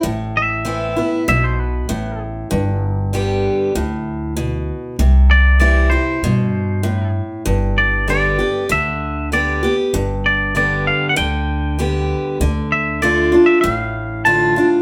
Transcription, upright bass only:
\new Staff \with { instrumentName = "Upright bass" } { \clef bass \time 4/4 \key g \mixolydian \tempo 4 = 97 a,,2 b,,4 a,,4 | g,,2 d,2 | c,2 g,2 | g,,2 d,2 |
g,,2 d,2 | d,2 a,,2 | }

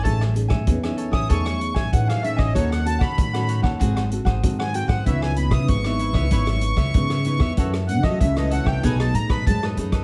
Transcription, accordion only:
\new Staff \with { instrumentName = "Accordion" } { \time 4/4 \key cis \minor \tempo 4 = 96 a''8 r4 r16 dis'''16 cis'''8. gis''16 fis''16 f''16 e''16 dis''16 | cis''16 fis''16 a''16 b''4 r4. gis''16 g''16 fis''16 | e''16 gis''16 b''16 dis'''16 cis'''2. | r8 fis''16 dis''16 e''16 dis''16 fis''16 g''16 gis''16 a''16 ais''16 b''16 a''8 r8 | }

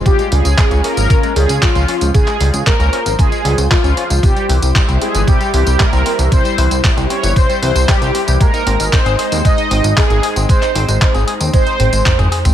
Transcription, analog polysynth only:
\new Staff \with { instrumentName = "Analog polysynth" } { \time 4/4 \key c \phrygian \tempo 4 = 115 g'8 aes'4 bes'4 aes'8 f'4 | aes'4 bes'4 aes'4 f'4 | g'4 r8 aes'8 g'8 g'8 bes'4 | c''4 r8 des''8 c''8 c''8 g'4 |
bes'4 c''4 ees''4 aes'4 | c''4. r8 c''4. r8 | }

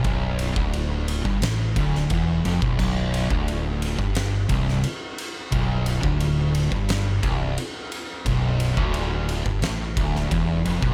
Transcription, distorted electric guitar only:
\new Staff \with { instrumentName = "Distorted electric guitar" } { \clef bass \time 4/4 \key b \minor \tempo 4 = 88 b,,8. d,4 g,16 a,8 d,8 e,8 eis,16 b,,16 | b,,8. d,4 g,8. c,8 r4 | b,,8. d,4 g,8. c,8 r4 | b,,8. d,4 g,16 a,8 d,8 e,8 eis,16 b,,16 | }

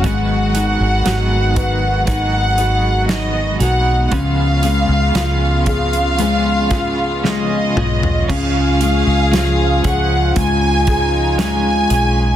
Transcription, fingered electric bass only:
\new Staff \with { instrumentName = "Fingered electric bass" } { \clef bass \time 4/4 \key cis \mixolydian \tempo 4 = 58 gis,,8. gis,,16 gis,,4 gis,,4. b,,8 | cis,8. cis,16 cis,2~ cis,8 b,,8 | cis,8. cis,8. cis,8 cis,4. b,,8 | }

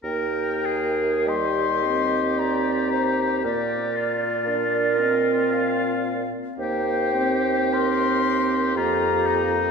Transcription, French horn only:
\new Staff \with { instrumentName = "French horn" } { \time 3/4 \key ees \major \tempo 4 = 56 bes4 g8 c'4. | bes4 d'8 c'4~ c'16 r16 | bes8 c'4. bes4 | }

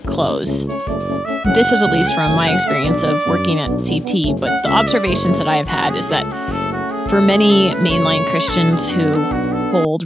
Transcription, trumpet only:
\new Staff \with { instrumentName = "Trumpet" } { \time 7/8 \key fis \minor \tempo 4 = 149 r4. cis''8 d''4 e''8 | fis''4. gis''4 fis''8 e''8 | d''2~ d''8 r4 | r8 fis''16. fis''32 e''8 d''8 cis''4. |
fis'8 gis'8 a'8 fis'8 a'8 fis'8 gis'8 | a'8 gis'8 a'8 b'8 cis''4. | a'8 gis'8 fis'8 a'8 fis'8 a'8 gis'8 | }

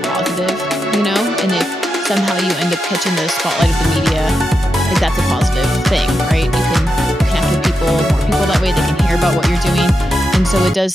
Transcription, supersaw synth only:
\new Staff \with { instrumentName = "Supersaw synth" } { \time 4/4 \key fis \minor \tempo 4 = 134 <cis'' e''>8. r16 <cis'' e''>8 r16 <cis'' e''>8 r16 <d'' fis''>8 r16 <fis'' a''>8 r16 | <eis'' gis''>8. r16 <eis'' gis''>8 r16 <eis'' gis''>8 r16 <gis'' b''>8 r16 <eis'' cis'''>8 r16 | <fis'' a''>8. r16 <fis'' a''>8 r16 <fis'' a''>8 r16 <gis'' b''>8 r16 <a'' cis'''>8 r16 | <d'' fis''>8. r16 <d'' fis''>8 r16 <d'' fis''>8 r16 <b' gis''>8 r16 <fis'' a''>8 r16 |
<cis'' e''>8. r16 <cis'' e''>8 r16 <cis'' e''>8 r16 <d'' fis''>8 r16 <fis'' a''>8 r16 | <eis'' gis''>8. r16 <eis'' gis''>8 r16 <eis'' gis''>8 r16 <gis'' b''>8 r16 <eis'' cis'''>8 r16 | }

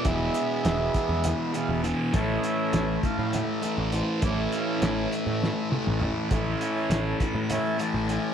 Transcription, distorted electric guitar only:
\new Staff \with { instrumentName = "Distorted electric guitar" } { \clef bass \time 7/8 \key a \lydian \tempo 4 = 101 <e, b, e>2~ <e, b, e>8 <e, b, e>8 <e, b, e>8 | <a, e a>2~ <a, e a>8 <a, e a>8 <a, e a>8 | <a, e a>2~ <a, e a>8 <a, e a>8 <a, e a>8 | <a, e a>2~ <a, e a>8 <a, e a>8 <a, e a>8 | }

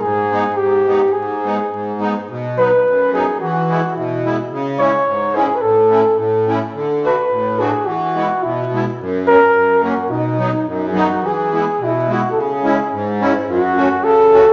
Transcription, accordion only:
\new Staff \with { instrumentName = "Accordion" } { \time 2/4 \key gis \minor \tempo 4 = 107 << { r8 <gis b dis'>8 r8 <gis b dis'>8 | r8 <gis b dis'>8 r8 <gis b dis'>8 | \key b \major r8 <fis b dis'>8 r8 <fis b dis'>8 | r8 <gis b e'>8 r8 <gis b e'>8 |
r8 <gis cis' e'>8 r8 <gis cis' e'>8 | r8 <a cis' e'>8 r8 <a cis' e'>8 | r8 <a d' fis'>8 r8 <a d' fis'>8 | r8 <gis b e'>8 r8 <gis b e'>8 |
r8 <fis b cis'>8 r8 <fis ais cis'>8 | r8 <fis b dis'>8 r8 <fis b dis'>8 | \key e \major r8 <gis b e'>8 r8 <gis b e'>8 | r8 <gis cis' e'>8 r8 <gis cis' e'>8 |
r8 <a cis' fis'>8 r8 <a cis' fis'>8 | } \\ { gis,4 gis,4 | gis,4 gis,4 | b,4 fis,4 | e4 b,4 |
cis4 gis,4 | a,4 a,4 | d4 a,4 | e4 b,4 |
fis,4 fis,4 | b,4 fis,4 | e4 b,4 | cis4 gis,4 |
fis,4 cis4 | } >> }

